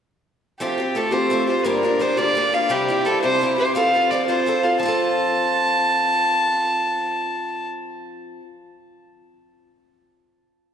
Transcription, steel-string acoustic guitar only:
0.60 0.79 F3 medium
0.60 0.79 A3 medium
0.60 0.79 C4 medium
0.60 0.78 F4 medium
0.60 0.76 G4 medium
0.78 0.95 C4 soft
0.78 0.95 F4 soft
0.78 0.95 G4 soft
0.95 1.11 A3 medium
0.95 1.11 C4 medium
0.95 1.11 F4 medium
0.95 1.10 G4 medium
1.11 1.32 F3 soft
1.11 1.29 A3 soft
1.11 1.30 C4 soft
1.11 1.31 F4 soft
1.11 1.31 G4 soft
1.30 1.48 A3 medium
1.30 1.48 C4 medium
1.30 1.48 F4 medium
1.30 1.46 G4 medium
1.47 1.65 C4 soft
1.47 1.65 F4 soft
1.47 1.65 G4 soft
1.64 1.84 G2 medium
1.64 1.84 D3 medium
1.64 1.84 F3 medium
1.64 1.83 A#3 medium
1.64 1.83 D4 medium
1.64 1.82 G4 medium
1.83 1.98 F3 soft
1.83 1.99 A#3 soft
1.83 2.00 D4 soft
1.83 2.00 G4 soft
1.99 2.17 F3 soft
1.99 2.17 A#3 medium
1.99 2.16 D4 medium
1.99 2.16 G4 medium
2.17 2.37 G2 soft
2.17 2.37 D3 soft
2.17 2.34 F3 soft
2.17 2.35 A#3 soft
2.17 2.36 D4 soft
2.17 2.36 G4 medium
2.35 2.53 F3 medium
2.35 2.53 A#3 medium
2.35 2.52 D4 medium
2.35 2.51 G4 medium
2.53 2.69 F3 soft
2.53 2.70 A#3 soft
2.53 2.70 D4 soft
2.53 2.70 G4 soft
2.69 2.88 C3 medium
2.69 2.89 G3 medium
2.69 2.89 C4 medium
2.69 2.89 E4 medium
2.69 2.87 G4 medium
2.88 3.05 C4 soft
2.88 3.06 E4 medium
2.88 3.06 G4 soft
3.05 3.22 G3 medium
3.05 3.22 C4 soft
3.05 3.22 E4 soft
3.05 3.21 G4 soft
3.23 3.42 C3 soft
3.23 3.40 G3 soft
3.23 3.41 C4 soft
3.23 3.41 E4 soft
3.23 3.41 G4 soft
3.41 3.58 G3 soft
3.41 3.58 C4 medium
3.41 3.58 E4 medium
3.41 3.57 G4 medium
3.58 3.75 C4 soft
3.58 3.76 E4 soft
3.58 3.75 G4 soft
3.75 3.94 F3 medium
3.75 3.94 C4 medium
3.75 3.94 F4 medium
3.75 3.93 A4 medium
3.94 4.11 C4 soft
3.94 4.11 F4 soft
3.94 4.11 A4 soft
4.11 4.28 F3 medium
4.11 4.28 C4 medium
4.11 4.28 F4 medium
4.11 4.27 A4 medium
4.28 4.45 F3 soft
4.28 4.46 C4 soft
4.28 4.47 F4 medium
4.28 4.47 A4 soft
4.46 4.63 F3 soft
4.46 4.64 C4 medium
4.46 4.63 F4 medium
4.46 4.62 A4 medium
4.63 4.81 C4 soft
4.63 4.81 F4 soft
4.63 4.80 A4 soft
4.79 8.40 F3 medium
4.79 8.42 C4 medium
4.85 8.43 F4 medium
4.85 8.44 A4 medium

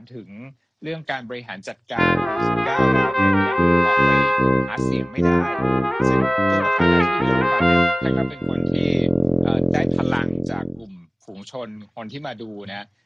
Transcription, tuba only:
1.97 2.19 F1 medium
2.38 2.60 A#1 medium
2.78 3.00 C2 loud
3.19 3.40 G2 medium
3.58 3.80 F2 loud
3.98 4.20 C#2 medium
4.39 4.61 C2 medium
4.78 5.00 C2 medium
5.17 5.40 F2 loud
5.59 5.81 C2 medium
6.00 6.22 C2 medium
6.38 6.61 G2 medium
6.79 7.02 F2 loud
7.20 7.42 C2 medium
7.60 7.82 F2 medium
8.02 8.24 C2 medium
8.41 10.78 F1 loud

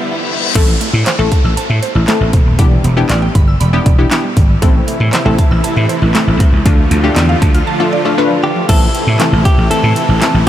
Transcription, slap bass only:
0.55 0.73 A1 loud
0.94 1.02 A2 medium
1.19 1.28 A1 medium
1.44 1.53 A1 medium
1.57 muted slap bass stroke soft
1.70 1.79 A2 medium
1.95 2.04 A1 loud
2.21 2.29 A1 medium
2.33 2.42 E1 medium
2.46 2.55 D#1 medium
2.59 2.76 E1 loud
2.84 3.02 E1 loud
3.10 3.27 A1 loud
3.35 3.53 G1 medium
3.60 3.78 E1 loud
3.86 4.04 E1 medium
4.37 4.54 G#1 medium
4.62 4.80 A1 loud
5.00 5.09 A2 medium
5.26 5.35 A1 medium
5.51 5.60 A1 medium
5.64 muted slap bass stroke soft
5.77 5.85 A2 medium
6.02 6.11 A1 medium
6.27 6.36 A1 loud
6.40 6.49 C2 loud
6.53 6.62 C#2 medium
6.66 6.83 D2 loud
6.91 7.09 D2 loud
7.16 7.34 E2 medium
7.42 7.60 D2 medium
8.69 8.87 A1 loud
9.07 9.16 A2 medium
9.33 9.41 A1 medium
9.58 9.67 A1 medium
9.71 muted slap bass stroke soft
9.83 9.92 A2 medium
10.09 10.18 A1 loud
10.34 10.43 A1 medium

